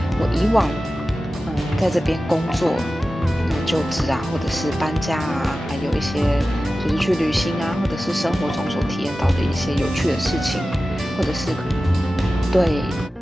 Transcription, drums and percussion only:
0.12 kick
0.36 closed hi-hat
0.61 kick, snare
0.85 closed hi-hat
1.09 kick
1.33 closed hi-hat
1.57 kick, snare
1.82 closed hi-hat
2.06 kick
2.30 closed hi-hat
2.54 kick, snare
2.79 closed hi-hat
3.03 kick
3.27 closed hi-hat
3.51 kick, snare
3.75 closed hi-hat
3.88 snare
3.99 kick
4.23 closed hi-hat
4.48 kick, snare
4.72 closed hi-hat
4.96 kick
5.20 closed hi-hat
5.45 kick, snare
5.69 closed hi-hat
5.93 kick
6.17 closed hi-hat
6.41 kick, snare
6.65 closed hi-hat
6.89 kick
7.13 closed hi-hat
7.37 kick, snare
7.61 closed hi-hat
7.85 kick
8.09 closed hi-hat
8.34 kick, snare
8.57 closed hi-hat
8.82 kick
9.05 closed hi-hat
9.29 kick, snare
9.53 closed hi-hat
9.77 kick, crash
10.01 closed hi-hat
10.26 kick, snare
10.50 closed hi-hat
10.74 kick
10.98 closed hi-hat
11.23 kick, snare
11.47 closed hi-hat
11.71 kick
11.83 snare
11.95 closed hi-hat
12.19 kick, snare
12.43 closed hi-hat
12.67 kick
12.91 closed hi-hat

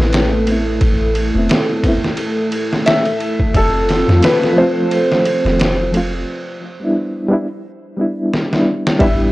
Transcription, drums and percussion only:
0.00 snare
0.13 snare, ride
0.47 ride
0.81 kick, ride
1.15 ride
1.49 snare, ride
1.84 kick, ride
2.04 snare
2.17 ride
2.52 ride
2.73 snare
2.86 snare, ride
3.05 ride
3.20 ride
3.40 kick
3.54 kick, ride
3.89 snare, ride
4.09 snare
4.23 snare, ride
4.43 snare
4.91 ride
5.12 snare
5.25 ride
5.46 snare
5.60 snare, ride
5.94 ride
8.34 snare
8.53 snare
8.87 snare
9.00 kick, ride

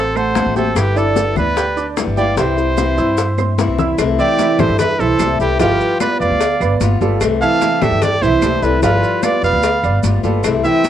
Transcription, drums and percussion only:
0.15 high bongo, high conga, claves, maracas
0.35 high bongo, low bongo, high conga, maracas
0.56 high bongo, high conga, maracas
0.76 high bongo, high conga, claves, maracas
0.96 high conga, maracas
1.16 high bongo, high conga, maracas
1.36 high conga, low conga, claves, maracas
1.56 high bongo, high conga, maracas
1.77 high conga, maracas
1.97 high bongo, low bongo, high conga, claves, maracas
2.17 high conga, maracas
2.37 high bongo, high conga, maracas
2.58 high bongo, high conga, maracas
2.78 high bongo, high conga, claves, maracas
2.98 high conga, maracas
3.18 high bongo, high conga, maracas
3.38 high bongo, high conga, claves, maracas
3.58 high bongo, low bongo, high conga, maracas
3.79 high bongo, low conga, maracas
3.99 cowbell, high conga, claves, maracas
4.19 high conga, maracas
4.39 cowbell, high conga, maracas
4.59 cowbell, high conga, low conga, claves, maracas
4.79 cowbell, high conga, low conga, maracas
5.00 high conga, maracas
5.19 cowbell, high conga, claves, maracas
5.40 maracas
5.59 cowbell, high conga, maracas
5.80 high conga, maracas
6.00 cowbell, high conga, claves, maracas
6.21 high conga, maracas
6.40 cowbell, high conga, maracas
6.61 high conga, claves, maracas
6.81 cowbell, high conga, maracas
7.01 high conga, maracas
7.21 cowbell, high conga, claves, maracas
7.42 high conga, maracas
7.62 cowbell, high conga, maracas
7.82 cowbell, high conga, low conga, claves, maracas
8.02 cowbell, high conga, low conga, maracas
8.22 high conga, maracas
8.42 cowbell, high conga, claves, maracas
8.63 maracas
8.83 cowbell, maracas
9.03 high conga, maracas
9.23 cowbell, high conga, claves, maracas
9.43 high conga, maracas
9.63 cowbell, high conga, maracas
9.83 high conga, claves, maracas
10.03 cowbell, high conga, maracas
10.23 high conga, maracas
10.44 cowbell, high conga, claves, maracas
10.64 high conga, maracas
10.84 cowbell, high conga, maracas

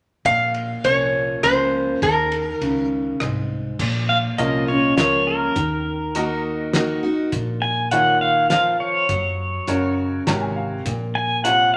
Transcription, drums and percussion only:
0.25 kick, ride
0.54 ride
0.84 ride
1.43 cross-stick, ride
2.02 kick, ride
2.32 ride
2.61 ride
3.20 cross-stick, ride
3.79 kick, crash
4.38 closed hi-hat
4.98 snare, closed hi-hat
5.56 kick, closed hi-hat
6.15 closed hi-hat
6.73 snare, closed hi-hat
7.32 kick, closed hi-hat
7.91 closed hi-hat
8.50 snare, closed hi-hat
9.09 kick, closed hi-hat
9.68 closed hi-hat
10.27 snare, closed hi-hat
10.86 kick, closed hi-hat
11.45 closed hi-hat

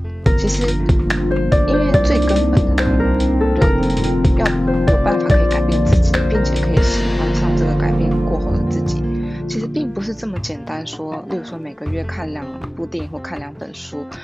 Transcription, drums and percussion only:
0.26 kick, closed hi-hat
0.47 closed hi-hat
0.54 closed hi-hat
0.61 closed hi-hat
0.68 closed hi-hat
0.89 kick, closed hi-hat
1.10 finger snap, closed hi-hat
1.52 kick, closed hi-hat
1.94 kick, closed hi-hat
2.15 closed hi-hat
2.22 closed hi-hat
2.29 closed hi-hat
2.36 closed hi-hat
2.57 kick, closed hi-hat
2.78 finger snap, closed hi-hat
3.20 closed hi-hat
3.62 kick, closed hi-hat
3.83 closed hi-hat
3.90 closed hi-hat
3.97 closed hi-hat
4.04 closed hi-hat
4.25 kick, closed hi-hat
4.46 finger snap, closed hi-hat
4.88 kick, closed hi-hat
5.30 kick, closed hi-hat
5.51 closed hi-hat
5.72 closed hi-hat
5.93 kick, closed hi-hat
6.14 finger snap, closed hi-hat
6.56 closed hi-hat
6.77 kick, crash

